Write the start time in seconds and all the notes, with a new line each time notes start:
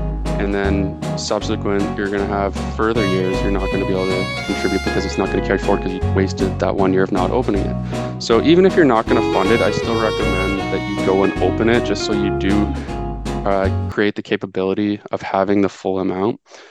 Already playing: G#1 F#3 D#4 G#4
0.25 D#3 F#3 B3 D#4 G#4, snare, hi-hat pedal
0.51 snare
0.63 D#2 D#3 F#3 B3 D#4 G#4, brush sweep, snare
1.02 D#3 F#3 B3 D#4 G#4, snare, hi-hat pedal
1.28 snare
1.40 F#1 C#3 F#3 A#3 C#4 F#4, brush sweep, snare
1.79 C#3 F#3 A#3 C#4 F#4, snare, hi-hat pedal
2.05 snare
2.17 C#2 C#3 F#3 A#3 C#4 F#4, brush sweep, snare
2.55 C#3 F#3 A#3 C#4 F#4, snare, hi-hat pedal
2.82 snare
2.94 B1 B2 C#3 F#3 B3 D#4 B4 C#5, brush sweep, snare
3.20 B4
3.32 G#1 B2 C#3 F#3 B3 D#4 B4, snare, hi-hat pedal
3.59 B4, snare
3.71 A#1 B2 C#3 F#3 B3 D#4 B4, brush sweep, snare
3.96 C#5
4.09 B1 B2 C#3 F#3 B3 D#4 B4, snare, hi-hat pedal
4.35 F5, snare
4.47 C#2 C#3 G#3 B3 F4 G#4, brush sweep, snare
4.86 C#3 G#3 B3 F4 G#4, snare, hi-hat pedal
4.98 B4
5.11 G#4, snare
5.24 G#1 C#3 G#3 B3 F4 G#4, brush sweep, snare
5.37 B4
5.51 G#4
5.63 C#3 G#3 B3 F4 G#4, snare, hi-hat pedal
5.88 snare
6.01 F#2 C#3 F#3 A#3 C#4 F#4, brush sweep, snare
6.38 F#1 C#3 F#3 A#3 C#4 F#4, snare, hi-hat pedal
6.78 G#1 C#3 F#3 A#3 C#4 F#4, brush sweep, snare
7.15 A#1 C#3 F#3 A#3 C#4 F#4, snare, hi-hat pedal
7.42 snare
7.54 B1 B2 F#3 A#3 D#4 F#4, brush sweep, snare
7.92 B2 F#3 A#3 D#4 F#4, snare, hi-hat pedal
8.31 F#1 B2 F#3 A#3 D#4 F#4, brush sweep, snare
8.68 B2 F#3 A#3 D#4 F#4, snare, hi-hat pedal
8.95 snare
9.06 F#1 C#3 E3 A#3 C#4 E4 F#4 G#4, brush sweep, snare
9.32 F#4 A#4
9.44 F#1 C#3 E3 A#3 C#4 F#4 A#4 C#5, snare, hi-hat pedal
9.68 G#4 B4, snare
9.82 G#1 C#3 E3 A#3 C#4 F#4 A#4, brush sweep, snare
10.19 A#1 C#3 E3 A#3 C#4 A#4 C#5, snare, hi-hat pedal
10.23 F#4
10.47 snare
10.57 B1 B2 F#3 B3 D#4 F#4, brush sweep, snare
10.97 B2 F#3 B3 D#4 F#4, snare, hi-hat pedal
11.23 G#4, snare
11.35 F#1 B2 F#3 B3 D#4 F#4, brush sweep, snare
11.49 D#4
11.62 G#4
11.73 B2 F#3 B3 D#4 F#4, snare, hi-hat pedal
11.88 D#4
11.99 F4, snare
12.11 C#2 C#3 G#3 B3 F4 G#4, brush sweep, snare
12.49 C#3 G#3 B3 F4 G#4, snare, hi-hat pedal
12.75 snare
12.87 G#1 C#3 G#3 B3 F4 G#4, brush sweep, snare
13.25 C#3 G#3 B3 F4 G#4, snare, hi-hat pedal
13.51 snare
13.63 F#2 F#3 A#3 C#4 G#4, brush sweep, snare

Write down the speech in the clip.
And then subsequent, you're going to have further years, you're not going to be able to contribute because it's not going to carry forward because you wasted that one year of not opening it. So even if you're not going to fund it, I still recommend that you go and open it just so you do uh, create the capability of having the full amount.